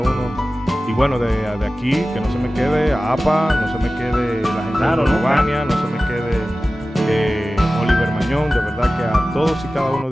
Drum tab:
CC |--------------x-|----------------|----------------|x---------------|
SH |xx-xxx-xxx-xxx-x|xxxxxxxxxx-xxxxx|xxxxxx-xxxxxxx-x|-x-xxxxxxxxxxxxx|
SD |----o-------o---|----o--o----o---|----o-------o---|----o-------o---|
BD |o-----o-o-o---o-|--o---o-o-o-----|o-o---o-o-o-----|o-o---o-o-o-----|